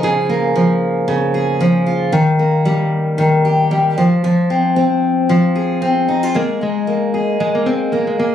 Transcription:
Already playing: F3 C#4 G#4
0.03 C#3 G#4
0.29 A#3
0.56 F3
1.08 C#3
1.34 G#4
1.60 F3
1.86 F4
2.12 D#3
2.39 A#3
2.65 G3
3.18 D#3
3.45 G4
3.71 G3
3.98 F3
4.24 F3
4.50 C4
4.76 C4
5.29 F3
5.55 G#4
5.82 C4
6.08 D#4
6.23 F4
6.34 G#3 A#3 G#4
6.61 G#3 D#4
6.87 A#3
7.14 G#4
7.40 G#3
7.55 A#3
7.66 A#3 C4
7.92 A#3
8.07 G#3
8.19 A#3 G#4

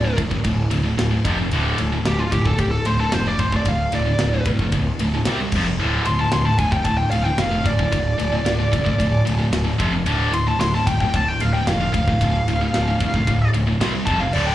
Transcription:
Already playing: D1 D5
0.04 D2 A2
0.17 C2 D2 A2, kick, ride
0.31 D2 A2, kick
0.44 D1 D2 A2, kick, ride
0.71 D1 D2 A2, ride
0.84 D2 A2
0.97 D1 D2 A2, snare, ride
1.11 D2 A2
1.24 F1 F2 C3 F3, kick, ride
1.39 F2 C3
1.51 D1 D2 A2 D3, ride
1.77 D1 D2 A2, ride
1.92 D2 A2
2.05 D1 D2 A2 G4, snare, ride
2.18 D2 A2 F4
2.32 D1 D2 A2 G4, kick, ride
2.46 D2 A2 A4, kick
2.58 D1 D2 A2 G4, kick, ride
2.71 A4
2.85 D1 D2 A2 C5, ride
3.00 D2 A2 A4
3.12 F1 D2 A2 C5, snare, ride
3.27 D2 A2 D5
3.39 D1 D2 A2 C5, kick, ride
3.52 D2 A2 D5, kick
3.65 D1 D2 A2 F5, kick, ride
3.92 D1 D2 A2 D5, ride
4.07 D2 A2
4.19 D1 D2 A2, snare, ride
4.33 D2 A2
4.45 C2 D2 A2, kick, ride
4.59 D2 A2, kick
4.72 D1 D2 A2, kick, ride
4.99 D1 D2 A2, ride
5.14 D2 A2
5.25 C2 C3 G3 C4, snare, ride
5.41 C3 G3
5.52 F1 F2 C3 F3, kick, crash
5.67 F2 C3
5.79 D1 D2 A2 D3
6.05 D1 D2 A2 C6, ride
6.19 D2 A2 A5
6.32 D1 D2 A2 C6, snare, ride
6.45 D2 A2 A5
6.58 D1 D2 A2 G#5, kick, ride
6.72 D2 A2 G5, kick
6.84 D1 D2 A2 A5, kick, ride
6.97 G5
7.11 D1 D2 A2 F5, ride
7.24 D2 A2 G5
7.38 F1 D2 A2 F5, snare, ride
7.51 D2 A2
7.64 D1 D2 A2 D5, kick, ride
7.78 D2 A2, kick
7.92 D1 D2 A2, kick, ride
8.18 D1 D2 A2, ride
8.32 D2 A2
8.45 D1 D2 A2, snare, ride
8.59 D2 A2
8.72 C2 D2 A2, kick, ride
8.85 D2 A2, kick
8.98 D1 D2 A2, kick, ride
9.25 D1 D2 A2, ride
9.39 D2 A2
9.52 D1 D2 A2, snare, ride
9.65 D2 A2
9.79 F1 F2 C3 F3, kick, ride
9.93 F2 C3
10.06 D1 D2 A2 D3, ride
10.32 D1 D2 A2 C6, ride
10.47 D2 A2 A5
10.59 D1 D2 A2 C6, snare, ride
10.74 D2 A2 A5
10.86 D1 D2 A2 G5, kick, ride
11.00 D2 A2 G5, kick
11.13 D1 D2 A2 A5, kick, ride
11.28 G5
11.40 D1 D2 A2 F5, ride
11.53 D2 A2 G5
11.67 F1 D2 A2 F5, snare, ride
11.80 D2 A2
11.93 D1 D2 A2 F5, kick, ride
12.08 D2 A2, kick
12.21 D1 D2 A2, kick, ride
12.46 D1 D2 A2, ride
12.61 D2 A2
12.73 D1 D2 A2, snare, ride
12.87 D2 A2
13.00 C2 D2 A2, kick, ride
13.14 D2 A2, kick
13.27 D1 D2 A2, kick, ride
13.53 D1 D2 A2, ride
13.67 D2 A2
13.80 C2 C3 G3 C4, snare, ride
13.93 C3 G3
14.06 F1 F2 C3 F3 A5, kick, ride
14.20 F2 C3 F5
14.33 D1 D2 A2 D3 D5, crash
14.46 G5

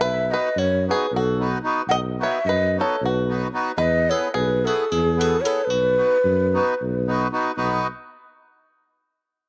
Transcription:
0.00 B1 B4 E5
0.29 B3 D#4 F#4 B4 D#5
0.33 B4
0.56 F#2 F#4 C#5
0.88 B3 D#4 F#4 G#4 B4
1.12 B1 A4
1.16 F#4
1.39 B3 D#4 F#4 B4
1.63 B3 D#4 F#4 B4
1.88 B1 D#5 F#5
2.19 B3 D#4 F#4 B4 E5
2.23 C#5
2.45 F#2 D#5
2.49 B4
2.77 B3 D#4 F#4 B4 C#5
2.81 A4
3.01 B1 B4
3.05 F#4
3.28 B3 D#4 F#4 B4
3.53 B3 D#4 F#4 B4
3.77 E2 B4 D#5
4.09 B3 E4 G#4 A4 B4 C#5
4.34 B1 G#4 B4
4.64 B3 E4 F#4 G#4 A4 B4
4.90 E2 E4 G#4
5.17 B3 E4 F#4 G#4 A4 B4
5.41 B3 E4 G#4 B4 C#5
5.45 A4
5.64 B1 B4
5.70 F#4
5.97 B3 D#4 F#4 B4
6.25 F#2
6.53 B3 D#4 F#4 B4
6.82 B1
7.08 B3 D#4 F#4 B4
7.32 B3 D#4 F#4 B4
7.57 B1 B3 D#4 F#4 B4

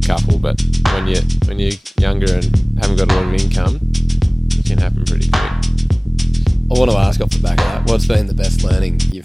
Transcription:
Already playing: E1
0.02 cabasa
0.17 D1, cabasa
0.30 kick, cabasa
0.58 E1, cabasa
0.73 cabasa
0.86 kick, clap, cabasa
1.01 E1
1.15 cabasa
1.30 cabasa
1.42 kick, cabasa
1.57 E1
1.71 cabasa
1.86 cabasa
1.98 E1, kick, cabasa
2.27 cabasa
2.41 D1, cabasa
2.54 kick, cabasa
2.82 E1, cabasa
2.98 cabasa
3.10 kick, clap, cabasa
3.25 E1
3.38 cabasa
3.53 cabasa
3.66 kick, cabasa
3.81 E1
3.95 cabasa
4.10 cabasa
4.22 E1, kick, cabasa
4.51 cabasa
4.65 D1, cabasa
4.78 kick, cabasa
5.06 E1, cabasa
5.22 cabasa
5.34 kick, clap, cabasa
5.49 E1
5.63 cabasa
5.78 cabasa
5.91 kick, cabasa
6.05 E1
6.19 cabasa
6.34 cabasa
6.47 E1, kick, cabasa
6.75 cabasa
6.89 D1, cabasa
7.03 kick, cabasa
7.31 E1, cabasa
7.46 cabasa
7.59 kick, clap, cabasa
7.73 E1
7.88 cabasa
8.02 cabasa
8.15 kick, cabasa
8.30 E1
8.44 cabasa
8.59 cabasa
8.71 E1, kick, cabasa
9.00 cabasa

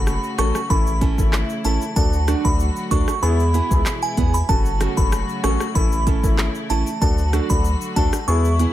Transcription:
Already playing: F#1 C#3 F#3 A3 F#4
0.07 cross-stick, shaker
0.23 shaker
0.38 A1 C#4 F#4 A4 C#6, cross-stick, closed hi-hat, shaker
0.55 cross-stick, shaker
0.70 A1 C#3 E3 C#4 E4 A4 B5, kick, shaker
0.87 shaker
1.01 C#4 E4 A4, kick, closed hi-hat, shaker
1.18 G#1 C#4 E4 A4, kick, shaker
1.33 cross-stick, clap, shaker
1.50 shaker
1.64 A1 C#4 E4 A4 A5, closed hi-hat, shaker
1.82 shaker
1.96 D2 D3 F#3 D4 F#4 A4 A5, kick, shaker
2.13 shaker
2.27 D4 F#4 A4, cross-stick, closed hi-hat, shaker
2.44 D2 D4 F#4 A4 B5, kick, shaker
2.60 shaker
2.76 shaker
2.91 D2 D4 F#4 A4 C#6, kick, closed hi-hat, shaker
3.08 cross-stick, shaker
3.22 E2 B2 E3 G#3 B3 E4 G#4 B5, shaker
3.40 shaker
3.54 B3 E4 G#4, closed hi-hat, shaker
3.71 C#2 B3 E4 G#4, kick, shaker
3.86 cross-stick, clap, shaker
4.02 G#5, shaker
4.17 E2 B3 E4 G#4, kick, closed hi-hat, shaker
4.34 B5, shaker
4.49 F#1 C#3 F#3 A3 C#4 F#4 A4 A5, kick, shaker
4.66 shaker
4.80 C#4 F#4 A4, cross-stick, closed hi-hat, shaker
4.97 F#1 C#4 F#4 A4 B5, kick, shaker
5.12 cross-stick, shaker
5.29 shaker
5.43 A1 C#4 F#4 A4 C#6, cross-stick, closed hi-hat, shaker
5.60 cross-stick, shaker
5.75 A1 C#3 E3 C#4 E4 A4 B5, kick, shaker
5.92 shaker
6.06 C#4 E4 A4, kick, closed hi-hat, shaker
6.23 G#1 C#4 E4 A4, kick, shaker
6.38 cross-stick, clap, shaker
6.55 shaker
6.70 A1 C#4 E4 A4 A5, closed hi-hat, shaker
6.87 shaker
7.01 D2 D3 F#3 D4 F#4 A4 A5, kick, shaker
7.18 shaker
7.33 D4 F#4 A4, cross-stick, closed hi-hat, shaker
7.50 D2 D4 F#4 A4 B5, kick, shaker
7.65 shaker
7.81 shaker
7.96 D2 D4 F#4 A4 A5, kick, closed hi-hat, shaker
8.13 cross-stick, shaker
8.28 E2 B2 E3 G#3 B3 E4 G#4 C#6, shaker
8.45 shaker
8.59 B3 E4 G#4, closed hi-hat, shaker

